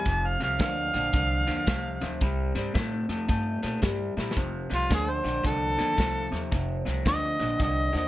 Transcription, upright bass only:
0.06 0.35 F1 medium
0.40 0.56 C2 medium
0.60 0.89 D2 medium
0.94 1.10 A#1 medium
1.14 1.43 C2 medium
1.48 1.64 D#2 medium
1.67 1.96 C2 medium
2.03 2.18 D2 medium
2.22 2.50 C2 medium
2.55 2.72 G2 medium
2.75 3.04 A2 medium
3.09 3.25 F2 medium
3.29 3.58 G2 medium
3.64 3.80 A#2 medium
3.83 4.12 G2 medium
4.17 4.34 A#2 medium
4.37 4.66 F1 medium
4.71 4.87 C2 medium
4.91 5.19 D2 medium
5.24 5.41 A#1 medium
5.45 5.73 C2 medium
5.78 5.95 D#2 medium
5.98 6.27 C2 medium
6.32 6.48 D#2 medium
6.52 6.81 F1 medium
6.87 7.03 C2 medium
7.06 7.35 D2 loud
7.40 7.57 A#1 medium
7.60 7.89 C2 medium
7.94 8.07 D#2 medium

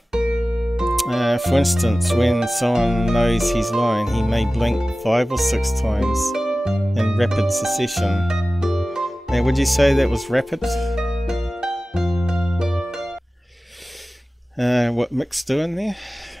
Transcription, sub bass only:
0.13 0.99 A#1 medium
1.46 2.31 F2 medium
2.77 3.61 F1 medium
4.07 4.91 C2 medium
5.36 6.21 C2 medium
6.66 7.51 G2 medium
7.97 8.83 F2 medium
9.28 10.15 C2 medium
10.62 11.48 A#1 medium
11.94 12.79 F2 medium

